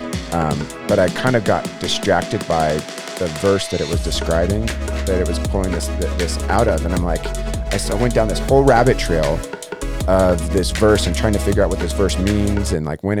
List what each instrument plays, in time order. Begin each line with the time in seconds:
Already playing: supersaw synth B3 E4 G#4 C#5 D#5, clean electric guitar B3 E4 G#4
0.04 kalimba C#5
0.13 kick, snare, closed hi-hat
0.32 supersaw synth B3 E4 G#4 C#5 E5, kalimba G#4, closed hi-hat
0.42 cross-stick
0.51 kick, snare, closed hi-hat
0.61 kalimba B4, cross-stick
0.70 closed hi-hat
0.87 clean electric guitar A3 B3 E4, supersaw synth A3 F#4 G#4 B4 E5, kalimba E5, kick, snare, closed hi-hat
0.91 clean electric guitar G#4
1.08 snare, closed hi-hat
1.18 kalimba E5
1.27 kick, snare, closed hi-hat
1.44 clean electric guitar A3 B3 E4, kalimba E5, snare, closed hi-hat
1.48 clean electric guitar G#4
1.63 clean electric guitar A3 B3 E4 G#4, supersaw synth A3 F#4 G#4 B4 E5, kalimba E5, kick, snare, closed hi-hat
1.84 snare, closed hi-hat
1.94 kalimba E5
2.03 kick, snare, closed hi-hat
2.20 clean electric guitar A3 B3 E4, kalimba E5, snare, closed hi-hat
2.24 clean electric guitar G#4
2.39 clean electric guitar G#3 B3 E4 G#4, supersaw synth G#3 F#4 G#4 B4 E5, kalimba E5, kick, snare, closed hi-hat
2.51 snare
2.60 snare, closed hi-hat
2.70 kalimba E5, snare
2.77 clean electric guitar G#3 B3 E4, supersaw synth G#3 F#4 G#4 B4 E5, kalimba E5, kick, snare, closed hi-hat
2.81 clean electric guitar G#4
2.89 snare
2.98 snare, closed hi-hat
3.08 kalimba E5, snare
3.15 clean electric guitar G#3 B3 E4, supersaw synth G#3 F#4 G#4 B4 E5, kick, snare, closed hi-hat, reverse cymbal
3.19 clean electric guitar G#4
3.27 snare
3.34 clean electric guitar G#3 B3 E4, supersaw synth G#3 F#4 G#4 B4 E5, kalimba E5, snare, closed hi-hat
3.38 clean electric guitar G#4
3.46 snare
3.93 sub bass C#2, supersaw synth B3 E4 G#4 C#5 D#5, kalimba D#5, kick, closed hi-hat, crash, impact
4.12 closed hi-hat
4.21 kalimba D#5, cross-stick
4.31 closed hi-hat
4.50 kalimba D#5, kick, closed hi-hat
4.69 clap, closed hi-hat
4.88 sub bass C#2, supersaw synth B3 E4 G#4 C#5 E5, kalimba D#5, cross-stick, closed hi-hat
4.97 clap
5.07 closed hi-hat
5.17 kalimba D#5
5.26 closed hi-hat
5.45 sub bass C#2, supersaw synth B3 E4 G#4 C#5 D#5, kick, closed hi-hat
5.54 kalimba D#5
5.64 closed hi-hat
5.73 cross-stick, clap
5.83 kalimba D#5, closed hi-hat
6.02 closed hi-hat
6.11 kalimba C#5
6.21 clap, closed hi-hat
6.40 sub bass C#2, supersaw synth B3 E4 G#4 C#5 E5, kalimba G#4, closed hi-hat
6.49 cross-stick
6.59 closed hi-hat
6.68 kalimba B4, cross-stick
6.78 closed hi-hat
6.97 sub bass F#1, supersaw synth A3 F#4 G#4 B4 E5, kalimba E5, kick, closed hi-hat
7.16 closed hi-hat
7.25 kalimba E5, cross-stick
7.35 closed hi-hat
7.54 kalimba E5, kick, closed hi-hat
7.73 clap, closed hi-hat
7.92 sub bass F#1, supersaw synth A3 F#4 G#4 B4 F#5, kalimba E5, cross-stick, closed hi-hat
8.01 clap
8.11 closed hi-hat
8.20 kalimba E5
8.30 closed hi-hat
8.49 sub bass E1, supersaw synth C#4 E4 G#4 B4 E5, kick, closed hi-hat
8.58 kalimba E5
8.68 closed hi-hat
8.77 cross-stick, clap
8.87 kalimba E5, closed hi-hat
9.06 closed hi-hat
9.15 kalimba D#5
9.24 clap, closed hi-hat
9.43 kalimba B4, closed hi-hat
9.53 cross-stick
9.62 closed hi-hat
9.72 kalimba G#4, cross-stick
9.81 sub bass E1, supersaw synth C#4 E4 G#4 B4 C#5, closed hi-hat
10.00 sub bass C#2, supersaw synth B3 E4 G#4 C#5 D#5, kalimba D#5, kick, closed hi-hat
10.19 closed hi-hat
10.29 kalimba D#5, cross-stick
10.38 closed hi-hat
10.57 kalimba D#5, kick, closed hi-hat
10.76 clap, closed hi-hat
10.95 sub bass C#2, supersaw synth B3 E4 G#4 C#5 E5, kalimba D#5, cross-stick, closed hi-hat
11.05 clap
11.14 closed hi-hat
11.24 kalimba D#5
11.33 closed hi-hat
11.52 sub bass C#2, supersaw synth B3 E4 G#4 C#5 D#5, kick, closed hi-hat
11.62 kalimba D#5
11.71 closed hi-hat
11.81 cross-stick, clap
11.90 kalimba D#5, closed hi-hat
12.09 closed hi-hat
12.19 kalimba C#5
12.28 clap, closed hi-hat
12.47 sub bass C#2, supersaw synth B3 E4 G#4 C#5 E5, kalimba G#4, closed hi-hat
12.57 cross-stick
12.66 closed hi-hat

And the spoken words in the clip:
Um, but I kind of got distracted by the verse that it was describing that it was pulling this this out of, and I'm like, I went down this whole rabbit trail of this verse and trying to figure out what this verse means, and like went